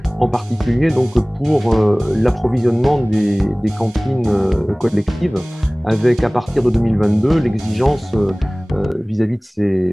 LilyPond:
<<
  \new Staff \with { instrumentName = "Slap bass" } { \clef bass \time 4/4 \key gis \phrygian \tempo 4 = 108 gis,,16 gis,,16 gis,8 gis,,8 gis,8 gis,,8 gis,8 gis,8 g,,8 | gis,,16 gis,,16 gis,8 gis,,8 gis,8 gis,,8 gis,8 gis,8 d,8 | dis,16 dis,16 dis8 dis,8 dis8 dis,8 dis8 dis8 eis,,8 | fis,,16 fis,,16 fis,8 fis,,8 fis,8 fis,,16 fis,16 fis,,16 fis,16 fis,8 g,,8 | }
  \new DrumStaff \with { instrumentName = "Drums" } \drummode { \time 4/4 <hh bd>8 hho8 <hh bd sn>8 hho8 <hh bd>8 hho16 sn16 <hh bd sn>8 hho8 | <hh bd>8 hho8 <hh bd sn>8 hho8 <hh bd>8 hho8 <hh bd sn>8 hho8 | <hh bd>8 hho8 <bd sn>8 hho8 <hh bd>8 hho8 <hh bd sn>8 hho8 | <hh bd>8 hho8 <hh bd sn>8 hho8 <bd sn>8 tommh16 tommh16 <bd toml>8 tomfh16 tomfh16 | }
>>